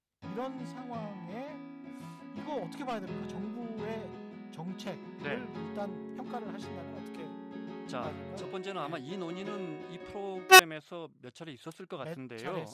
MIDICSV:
0, 0, Header, 1, 3, 480
1, 0, Start_track
1, 0, Tempo, 710059
1, 149, Time_signature, 4, 2, 24, 8
1, 7161, End_track
2, 0, Start_track
2, 0, Title_t, "Harmonica"
2, 0, Program_c, 0, 22
2, 7111, Note_on_c, 0, 66, 96
2, 7161, Note_off_c, 0, 66, 0
2, 7161, End_track
3, 0, Start_track
3, 0, Title_t, "Steel-string acoustic guitar"
3, 0, Program_c, 1, 25
3, 149, Note_on_c, 1, 45, 67
3, 150, Note_on_c, 1, 52, 65
3, 157, Note_on_c, 1, 59, 70
3, 157, Note_on_c, 1, 61, 70
3, 163, Note_on_c, 1, 64, 72
3, 381, Note_off_c, 1, 52, 0
3, 389, Note_off_c, 1, 45, 0
3, 390, Note_on_c, 1, 52, 55
3, 391, Note_off_c, 1, 59, 0
3, 393, Note_off_c, 1, 61, 0
3, 396, Note_off_c, 1, 64, 0
3, 400, Note_on_c, 1, 59, 56
3, 400, Note_on_c, 1, 61, 61
3, 408, Note_on_c, 1, 64, 59
3, 515, Note_off_c, 1, 64, 0
3, 521, Note_off_c, 1, 52, 0
3, 522, Note_off_c, 1, 61, 0
3, 523, Note_on_c, 1, 64, 51
3, 526, Note_off_c, 1, 59, 0
3, 530, Note_on_c, 1, 61, 38
3, 540, Note_on_c, 1, 59, 40
3, 628, Note_off_c, 1, 59, 0
3, 630, Note_off_c, 1, 64, 0
3, 630, Note_on_c, 1, 45, 67
3, 631, Note_off_c, 1, 61, 0
3, 635, Note_on_c, 1, 52, 72
3, 636, Note_on_c, 1, 59, 70
3, 640, Note_on_c, 1, 61, 68
3, 644, Note_on_c, 1, 64, 69
3, 864, Note_off_c, 1, 52, 0
3, 869, Note_off_c, 1, 45, 0
3, 872, Note_on_c, 1, 52, 54
3, 873, Note_off_c, 1, 59, 0
3, 874, Note_off_c, 1, 61, 0
3, 876, Note_off_c, 1, 64, 0
3, 881, Note_on_c, 1, 59, 49
3, 884, Note_on_c, 1, 61, 52
3, 889, Note_on_c, 1, 64, 53
3, 993, Note_off_c, 1, 64, 0
3, 1001, Note_on_c, 1, 64, 51
3, 1002, Note_off_c, 1, 52, 0
3, 1007, Note_off_c, 1, 59, 0
3, 1008, Note_off_c, 1, 61, 0
3, 1015, Note_on_c, 1, 61, 41
3, 1020, Note_on_c, 1, 59, 40
3, 1235, Note_off_c, 1, 64, 0
3, 1243, Note_on_c, 1, 64, 50
3, 1244, Note_off_c, 1, 61, 0
3, 1251, Note_off_c, 1, 59, 0
3, 1252, Note_on_c, 1, 61, 45
3, 1264, Note_on_c, 1, 59, 37
3, 1349, Note_off_c, 1, 59, 0
3, 1350, Note_off_c, 1, 64, 0
3, 1351, Note_on_c, 1, 52, 49
3, 1355, Note_off_c, 1, 61, 0
3, 1357, Note_on_c, 1, 59, 56
3, 1364, Note_on_c, 1, 61, 58
3, 1369, Note_on_c, 1, 64, 59
3, 1473, Note_off_c, 1, 64, 0
3, 1481, Note_off_c, 1, 61, 0
3, 1481, Note_on_c, 1, 64, 46
3, 1482, Note_off_c, 1, 52, 0
3, 1485, Note_off_c, 1, 59, 0
3, 1489, Note_on_c, 1, 61, 41
3, 1498, Note_on_c, 1, 59, 37
3, 1589, Note_off_c, 1, 64, 0
3, 1591, Note_off_c, 1, 59, 0
3, 1593, Note_off_c, 1, 61, 0
3, 1593, Note_on_c, 1, 52, 68
3, 1594, Note_on_c, 1, 45, 64
3, 1599, Note_on_c, 1, 59, 77
3, 1604, Note_on_c, 1, 61, 71
3, 1607, Note_on_c, 1, 64, 79
3, 2069, Note_on_c, 1, 40, 69
3, 2071, Note_off_c, 1, 45, 0
3, 2073, Note_off_c, 1, 52, 0
3, 2074, Note_off_c, 1, 59, 0
3, 2074, Note_on_c, 1, 47, 76
3, 2075, Note_on_c, 1, 54, 73
3, 2076, Note_off_c, 1, 61, 0
3, 2077, Note_on_c, 1, 56, 74
3, 2079, Note_off_c, 1, 64, 0
3, 2082, Note_on_c, 1, 59, 72
3, 2082, Note_on_c, 1, 64, 70
3, 2298, Note_off_c, 1, 54, 0
3, 2306, Note_off_c, 1, 56, 0
3, 2306, Note_on_c, 1, 54, 51
3, 2309, Note_off_c, 1, 40, 0
3, 2311, Note_off_c, 1, 47, 0
3, 2311, Note_off_c, 1, 59, 0
3, 2314, Note_on_c, 1, 56, 52
3, 2315, Note_off_c, 1, 64, 0
3, 2319, Note_on_c, 1, 59, 60
3, 2325, Note_on_c, 1, 64, 62
3, 2429, Note_off_c, 1, 64, 0
3, 2437, Note_off_c, 1, 59, 0
3, 2437, Note_on_c, 1, 64, 49
3, 2439, Note_off_c, 1, 54, 0
3, 2440, Note_off_c, 1, 56, 0
3, 2445, Note_on_c, 1, 59, 46
3, 2448, Note_on_c, 1, 56, 45
3, 2457, Note_on_c, 1, 54, 36
3, 2547, Note_off_c, 1, 64, 0
3, 2548, Note_off_c, 1, 54, 0
3, 2549, Note_off_c, 1, 56, 0
3, 2551, Note_off_c, 1, 59, 0
3, 2552, Note_on_c, 1, 40, 64
3, 2555, Note_on_c, 1, 47, 71
3, 2556, Note_on_c, 1, 54, 73
3, 2557, Note_on_c, 1, 56, 78
3, 2560, Note_on_c, 1, 59, 78
3, 2562, Note_on_c, 1, 64, 69
3, 2774, Note_off_c, 1, 54, 0
3, 2781, Note_off_c, 1, 56, 0
3, 2782, Note_on_c, 1, 54, 48
3, 2788, Note_off_c, 1, 59, 0
3, 2789, Note_on_c, 1, 56, 52
3, 2790, Note_off_c, 1, 40, 0
3, 2791, Note_off_c, 1, 64, 0
3, 2792, Note_off_c, 1, 47, 0
3, 2796, Note_on_c, 1, 59, 59
3, 2799, Note_on_c, 1, 64, 61
3, 2905, Note_off_c, 1, 64, 0
3, 2913, Note_off_c, 1, 59, 0
3, 2913, Note_on_c, 1, 64, 51
3, 2917, Note_off_c, 1, 54, 0
3, 2918, Note_off_c, 1, 56, 0
3, 2921, Note_on_c, 1, 59, 48
3, 2926, Note_on_c, 1, 56, 41
3, 2933, Note_on_c, 1, 54, 38
3, 3153, Note_off_c, 1, 64, 0
3, 3161, Note_off_c, 1, 59, 0
3, 3161, Note_on_c, 1, 64, 48
3, 3163, Note_off_c, 1, 56, 0
3, 3167, Note_off_c, 1, 54, 0
3, 3168, Note_on_c, 1, 59, 50
3, 3177, Note_on_c, 1, 56, 44
3, 3179, Note_on_c, 1, 54, 39
3, 3264, Note_off_c, 1, 54, 0
3, 3269, Note_off_c, 1, 64, 0
3, 3271, Note_off_c, 1, 56, 0
3, 3272, Note_off_c, 1, 59, 0
3, 3272, Note_on_c, 1, 54, 53
3, 3279, Note_on_c, 1, 56, 55
3, 3286, Note_on_c, 1, 59, 56
3, 3288, Note_on_c, 1, 64, 59
3, 3390, Note_off_c, 1, 64, 0
3, 3394, Note_off_c, 1, 59, 0
3, 3398, Note_on_c, 1, 64, 44
3, 3402, Note_off_c, 1, 54, 0
3, 3402, Note_on_c, 1, 59, 45
3, 3405, Note_off_c, 1, 56, 0
3, 3414, Note_on_c, 1, 56, 43
3, 3418, Note_on_c, 1, 54, 41
3, 3504, Note_off_c, 1, 54, 0
3, 3507, Note_off_c, 1, 56, 0
3, 3507, Note_off_c, 1, 64, 0
3, 3507, Note_on_c, 1, 40, 74
3, 3509, Note_off_c, 1, 59, 0
3, 3512, Note_on_c, 1, 47, 68
3, 3512, Note_on_c, 1, 54, 77
3, 3515, Note_on_c, 1, 56, 78
3, 3521, Note_on_c, 1, 64, 77
3, 3522, Note_on_c, 1, 59, 72
3, 3738, Note_off_c, 1, 40, 0
3, 3740, Note_off_c, 1, 54, 0
3, 3741, Note_off_c, 1, 47, 0
3, 3741, Note_on_c, 1, 42, 65
3, 3744, Note_on_c, 1, 49, 62
3, 3747, Note_off_c, 1, 56, 0
3, 3749, Note_on_c, 1, 54, 65
3, 3749, Note_on_c, 1, 57, 65
3, 3750, Note_off_c, 1, 59, 0
3, 3750, Note_off_c, 1, 64, 0
3, 3752, Note_on_c, 1, 68, 67
3, 3753, Note_on_c, 1, 61, 67
3, 4217, Note_off_c, 1, 54, 0
3, 4220, Note_off_c, 1, 57, 0
3, 4220, Note_on_c, 1, 54, 54
3, 4224, Note_off_c, 1, 42, 0
3, 4226, Note_off_c, 1, 49, 0
3, 4228, Note_on_c, 1, 57, 60
3, 4229, Note_off_c, 1, 61, 0
3, 4230, Note_off_c, 1, 68, 0
3, 4232, Note_on_c, 1, 61, 59
3, 4239, Note_on_c, 1, 68, 65
3, 4347, Note_off_c, 1, 68, 0
3, 4352, Note_off_c, 1, 61, 0
3, 4355, Note_on_c, 1, 68, 45
3, 4356, Note_off_c, 1, 54, 0
3, 4360, Note_off_c, 1, 57, 0
3, 4360, Note_on_c, 1, 61, 42
3, 4369, Note_on_c, 1, 57, 43
3, 4375, Note_on_c, 1, 54, 38
3, 4465, Note_off_c, 1, 54, 0
3, 4466, Note_off_c, 1, 68, 0
3, 4467, Note_off_c, 1, 57, 0
3, 4468, Note_off_c, 1, 61, 0
3, 4468, Note_on_c, 1, 42, 71
3, 4472, Note_on_c, 1, 49, 75
3, 4473, Note_on_c, 1, 54, 75
3, 4475, Note_on_c, 1, 57, 77
3, 4480, Note_on_c, 1, 61, 76
3, 4483, Note_on_c, 1, 68, 77
3, 4690, Note_off_c, 1, 54, 0
3, 4697, Note_off_c, 1, 57, 0
3, 4698, Note_on_c, 1, 54, 55
3, 4702, Note_off_c, 1, 61, 0
3, 4705, Note_on_c, 1, 57, 56
3, 4708, Note_off_c, 1, 42, 0
3, 4709, Note_off_c, 1, 68, 0
3, 4710, Note_off_c, 1, 49, 0
3, 4710, Note_on_c, 1, 61, 53
3, 4717, Note_on_c, 1, 68, 58
3, 4827, Note_off_c, 1, 68, 0
3, 4831, Note_off_c, 1, 61, 0
3, 4835, Note_off_c, 1, 54, 0
3, 4835, Note_on_c, 1, 68, 48
3, 4838, Note_off_c, 1, 57, 0
3, 4839, Note_on_c, 1, 61, 47
3, 4847, Note_on_c, 1, 57, 42
3, 4855, Note_on_c, 1, 54, 40
3, 5068, Note_off_c, 1, 68, 0
3, 5076, Note_on_c, 1, 68, 49
3, 5077, Note_off_c, 1, 61, 0
3, 5078, Note_off_c, 1, 57, 0
3, 5085, Note_on_c, 1, 61, 47
3, 5086, Note_on_c, 1, 57, 43
3, 5087, Note_off_c, 1, 54, 0
3, 5096, Note_on_c, 1, 54, 38
3, 5178, Note_off_c, 1, 54, 0
3, 5183, Note_off_c, 1, 57, 0
3, 5186, Note_off_c, 1, 68, 0
3, 5186, Note_on_c, 1, 54, 59
3, 5187, Note_off_c, 1, 61, 0
3, 5191, Note_on_c, 1, 57, 63
3, 5195, Note_on_c, 1, 61, 54
3, 5201, Note_on_c, 1, 68, 66
3, 5303, Note_off_c, 1, 68, 0
3, 5311, Note_off_c, 1, 61, 0
3, 5311, Note_on_c, 1, 68, 54
3, 5318, Note_off_c, 1, 54, 0
3, 5319, Note_off_c, 1, 57, 0
3, 5319, Note_on_c, 1, 61, 48
3, 5327, Note_on_c, 1, 57, 41
3, 5330, Note_on_c, 1, 54, 41
3, 5419, Note_off_c, 1, 54, 0
3, 5422, Note_off_c, 1, 57, 0
3, 5423, Note_off_c, 1, 68, 0
3, 5424, Note_on_c, 1, 42, 75
3, 5426, Note_on_c, 1, 49, 76
3, 5427, Note_off_c, 1, 61, 0
3, 5427, Note_on_c, 1, 54, 76
3, 5430, Note_on_c, 1, 57, 81
3, 5434, Note_on_c, 1, 61, 78
3, 5437, Note_on_c, 1, 68, 78
3, 5654, Note_off_c, 1, 54, 0
3, 5657, Note_on_c, 1, 59, 59
3, 5659, Note_off_c, 1, 57, 0
3, 5662, Note_on_c, 1, 63, 65
3, 5665, Note_off_c, 1, 42, 0
3, 5665, Note_off_c, 1, 61, 0
3, 5667, Note_off_c, 1, 49, 0
3, 5668, Note_on_c, 1, 66, 69
3, 5670, Note_off_c, 1, 68, 0
3, 5672, Note_on_c, 1, 73, 69
3, 6139, Note_off_c, 1, 59, 0
3, 6141, Note_off_c, 1, 63, 0
3, 6141, Note_on_c, 1, 59, 55
3, 6147, Note_off_c, 1, 66, 0
3, 6149, Note_off_c, 1, 73, 0
3, 6149, Note_on_c, 1, 63, 56
3, 6154, Note_on_c, 1, 66, 58
3, 6158, Note_on_c, 1, 73, 60
3, 6266, Note_off_c, 1, 73, 0
3, 6274, Note_on_c, 1, 73, 49
3, 6276, Note_off_c, 1, 59, 0
3, 6277, Note_off_c, 1, 66, 0
3, 6280, Note_off_c, 1, 63, 0
3, 6285, Note_on_c, 1, 66, 45
3, 6294, Note_on_c, 1, 63, 42
3, 6382, Note_off_c, 1, 63, 0
3, 6384, Note_off_c, 1, 73, 0
3, 6386, Note_on_c, 1, 59, 71
3, 6387, Note_off_c, 1, 66, 0
3, 6390, Note_on_c, 1, 63, 75
3, 6395, Note_on_c, 1, 66, 75
3, 6398, Note_on_c, 1, 73, 84
3, 6616, Note_off_c, 1, 59, 0
3, 6624, Note_off_c, 1, 63, 0
3, 6624, Note_on_c, 1, 59, 54
3, 6630, Note_off_c, 1, 66, 0
3, 6632, Note_off_c, 1, 73, 0
3, 6632, Note_on_c, 1, 63, 58
3, 6639, Note_on_c, 1, 66, 54
3, 6643, Note_on_c, 1, 73, 60
3, 6751, Note_off_c, 1, 73, 0
3, 6757, Note_off_c, 1, 59, 0
3, 6758, Note_off_c, 1, 66, 0
3, 6760, Note_off_c, 1, 63, 0
3, 6760, Note_on_c, 1, 73, 50
3, 6766, Note_on_c, 1, 66, 44
3, 6778, Note_on_c, 1, 63, 41
3, 6985, Note_off_c, 1, 73, 0
3, 6993, Note_on_c, 1, 73, 49
3, 6996, Note_off_c, 1, 66, 0
3, 7003, Note_off_c, 1, 63, 0
3, 7004, Note_on_c, 1, 66, 43
3, 7012, Note_on_c, 1, 63, 44
3, 7097, Note_off_c, 1, 63, 0
3, 7099, Note_on_c, 1, 59, 56
3, 7103, Note_off_c, 1, 73, 0
3, 7104, Note_off_c, 1, 66, 0
3, 7105, Note_on_c, 1, 63, 60
3, 7161, Note_off_c, 1, 59, 0
3, 7161, Note_off_c, 1, 63, 0
3, 7161, End_track
0, 0, End_of_file